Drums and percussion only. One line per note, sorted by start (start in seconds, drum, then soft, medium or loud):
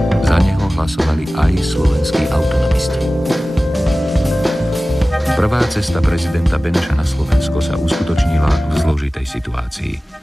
0.11 mid tom medium
0.27 floor tom medium
0.40 kick loud
0.40 closed hi-hat medium
0.58 snare soft
0.70 closed hi-hat medium
0.98 snare loud
0.98 closed hi-hat medium
1.27 closed hi-hat medium
1.43 kick medium
1.43 closed hi-hat soft
1.57 closed hi-hat medium
1.85 kick medium
1.85 closed hi-hat medium
2.13 snare loud
2.13 closed hi-hat medium
2.42 open hi-hat medium
2.71 kick loud
2.71 closed hi-hat medium
2.88 snare soft
3.00 closed hi-hat medium
3.29 snare loud
3.29 closed hi-hat medium
3.57 kick medium
3.57 closed hi-hat medium
3.74 closed hi-hat soft
3.86 kick medium
3.86 closed hi-hat medium
4.16 kick medium
4.16 closed hi-hat medium
4.44 snare loud
4.44 closed hi-hat medium
4.72 open hi-hat medium
5.01 kick loud
5.01 closed hi-hat medium
5.18 snare soft
5.31 closed hi-hat medium
5.60 snare loud
5.60 closed hi-hat medium
5.87 closed hi-hat medium
6.04 kick medium
6.04 closed hi-hat soft
6.18 closed hi-hat medium
6.46 kick medium
6.46 closed hi-hat medium
6.74 snare loud
6.74 closed hi-hat medium
7.03 open hi-hat medium
7.32 kick loud
7.32 closed hi-hat medium
7.61 closed hi-hat medium
7.90 snare medium
7.90 closed hi-hat medium
8.18 kick medium
8.18 closed hi-hat medium
8.48 kick medium
8.48 snare medium
8.76 high tom medium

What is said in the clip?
za neho hlasovali aj slovenskí autonomisti. Prvá cesta prezidenta Beneša na Slovensko sa uskutočnila v zložitej situácii.